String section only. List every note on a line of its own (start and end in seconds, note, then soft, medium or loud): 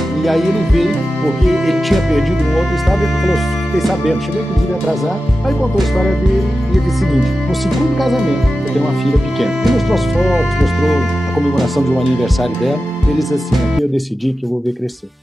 0.00 2.83 G4 medium
0.00 2.83 E5 medium
0.00 2.83 C6 medium
2.87 6.71 A4 medium
2.87 6.70 D5 medium
2.87 6.71 F5 medium
2.87 4.79 D6 medium
4.80 13.79 C6 medium
6.74 10.57 G4 medium
6.74 10.58 E5 medium
10.60 13.79 A4 medium
10.60 13.79 A5 medium